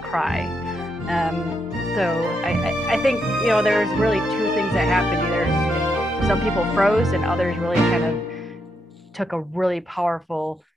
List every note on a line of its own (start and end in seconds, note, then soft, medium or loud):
0.00 0.13 E1 medium
0.00 0.13 E2 medium
0.00 0.31 E3 medium
0.00 0.31 A#3 soft
0.00 0.24 C4 soft
0.00 0.28 G4 soft
0.00 0.29 G4 medium
0.00 0.31 G4 soft
0.00 0.29 A#5 medium
0.00 0.12 A#5 medium
0.04 1.77 C4 soft
0.04 0.23 G4 medium
0.04 0.30 A#4 medium
0.04 0.23 C5 medium
0.04 0.28 A#5 medium
0.27 0.86 F1 medium
0.27 0.86 F2 medium
0.27 0.98 F2 medium
0.27 1.00 F3 medium
0.27 1.00 C4 medium
0.27 1.00 F4 medium
0.27 1.75 F4 medium
0.27 0.64 A4 medium
0.27 0.63 A5 medium
0.27 0.64 A5 medium
0.53 0.76 F4 medium
0.64 0.77 A4 medium
0.64 0.76 A5 medium
0.64 0.77 A5 medium
0.64 0.71 A5 medium
0.75 1.25 F4 soft
0.75 0.96 F4 medium
0.75 0.88 G4 medium
0.75 1.77 C5 soft
0.75 0.96 C5 medium
0.75 1.00 G5 medium
0.75 0.84 G5 medium
1.00 1.59 F1 medium
1.00 1.60 F2 medium
1.00 2.23 F3 medium
1.00 1.75 A3 medium
1.00 1.73 D#4 medium
1.00 1.50 F4 medium
1.00 1.49 F5 medium
1.00 1.50 F5 medium
1.26 1.49 F4 medium
1.50 1.69 D#4 medium
1.50 1.98 F4 medium
1.50 1.69 A4 medium
1.50 1.77 D#5 medium
1.73 2.33 A#1 medium
1.73 2.33 A#2 medium
1.73 2.44 A#2 medium
1.73 3.25 A#2 medium
1.73 3.03 A#3 medium
1.73 3.03 D4 medium
1.73 2.25 A#4 medium
1.73 3.20 D5 medium
1.73 2.25 A#5 medium
1.73 2.20 A#5 loud
1.73 2.21 A#5 medium
1.99 2.73 F4 medium
2.23 3.25 F3 medium
2.23 2.42 D4 medium
2.23 2.42 A#4 medium
2.23 2.48 C5 loud
2.23 2.48 C6 loud
2.23 2.29 C6 medium
2.23 2.47 C6 medium
2.47 3.07 F1 medium
2.47 3.07 F2 loud
2.47 2.97 A#3 medium
2.47 3.21 D5 medium
2.47 3.20 D6 medium
2.47 3.22 D6 loud
2.47 3.21 D6 loud
2.74 3.25 F4 medium
2.97 3.25 A#3 medium
2.97 3.16 D4 medium
2.97 3.16 A#4 medium
3.20 3.81 C2 medium
3.20 3.81 C3 loud
3.20 4.74 C3 medium
3.20 4.68 C4 medium
3.20 4.68 D#4 medium
3.20 3.96 C5 medium
3.20 3.70 D#5 medium
3.20 3.70 D#6 loud
3.47 4.21 D#4 medium
3.71 4.73 C4 medium
3.71 3.91 D#4 medium
3.71 3.91 A4 medium
3.71 3.83 A#4 loud
3.71 3.96 A#5 loud
3.71 3.83 A#5 loud
3.96 4.56 C2 loud
3.96 4.56 C3 loud
3.96 4.45 A3 medium
3.96 4.72 A4 medium
3.96 4.22 D5 medium
3.96 4.71 A5 loud
3.96 4.71 A5 medium
3.96 4.73 A5 medium
4.22 4.74 D#4 medium
4.22 4.47 C5 loud
4.46 4.73 A3 medium
4.46 4.65 D#4 medium
4.46 4.65 A4 medium
4.46 4.71 D#5 medium
4.71 5.31 A#1 loud
4.71 5.48 A#2 medium
4.71 5.31 A#2 medium
4.71 5.42 A#2 medium
4.71 6.94 A#3 medium
4.71 5.44 D4 medium
4.71 4.95 A#4 loud
4.71 5.46 D5 loud
4.71 4.96 A#5 loud
4.71 4.97 A#5 loud
4.71 4.96 A#5 loud
4.96 5.48 F3 medium
4.96 5.07 G4 medium
4.96 5.21 G5 loud
4.96 5.23 G5 loud
4.96 5.21 G5 loud
5.20 5.48 D4 medium
5.20 5.40 D4 medium
5.20 5.47 F4 medium
5.20 5.40 F4 loud
5.20 5.95 A#4 medium
5.20 5.46 F5 medium
5.44 6.06 D#2 loud
5.44 6.23 D#3 loud
5.44 6.21 D#4 medium
5.44 5.72 G4 loud
5.44 6.21 C5 loud
5.44 5.69 G5 loud
5.44 5.70 G5 loud
5.44 5.71 G5 loud
5.69 5.95 D#4 medium
5.69 5.95 F4 loud
5.69 5.96 F5 medium
5.69 5.76 F5 loud
5.69 5.96 F5 loud
5.94 6.15 A#3 medium
5.94 6.15 D#4 medium
5.94 6.23 D#4 medium
5.94 6.07 G4 medium
5.94 6.71 A#4 medium
5.94 6.20 G5 loud
5.94 6.20 G5 medium
5.94 6.20 G5 loud
6.20 6.82 F1 loud
6.20 6.82 F2 loud
6.20 6.93 F2 medium
6.20 6.97 F3 medium
6.20 6.98 D4 medium
6.20 6.33 G4 loud
6.20 6.96 A#4 medium
6.20 6.32 G5 loud
6.20 6.46 G5 loud
6.45 6.71 D4 medium
6.45 6.99 F4 medium
6.45 6.96 F5 medium
6.45 6.97 F5 loud
6.45 6.96 F5 medium
6.72 6.91 A#3 medium
6.72 7.00 D4 medium
6.72 6.91 D4 medium
6.72 7.00 A#4 medium
6.96 7.60 F1 medium
6.96 7.60 F2 medium
6.96 9.29 F3 medium
6.96 7.50 A3 medium
6.96 7.76 C4 medium
6.96 7.50 D#4 medium
6.96 7.36 A4 medium
6.96 7.74 C5 medium
6.96 7.76 C5 loud
7.23 7.49 D#4 medium
7.50 7.70 A3 medium
7.50 7.69 D#4 medium
7.50 7.78 D#4 medium
7.50 7.79 A4 medium
7.72 8.04 A#1 loud
7.72 8.05 A#2 medium
7.72 8.04 A#2 loud
7.72 8.00 A#2 loud
7.72 8.05 A#3 medium
7.72 7.97 A#3 medium
7.72 7.97 D4 medium
7.72 8.05 D4 medium
7.72 8.04 A#4 loud
7.72 8.04 A#5 loud
7.76 8.05 F3 medium
7.76 8.05 A#3 medium
7.76 8.05 D4 loud
7.76 8.05 F4 medium
7.76 7.98 A#4 medium
7.76 8.05 A#4 medium
7.81 8.05 F5 medium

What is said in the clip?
cry." Um, so I, I think you know there's really two things that happened. Either some people froze, and others really kind of took a really powerful,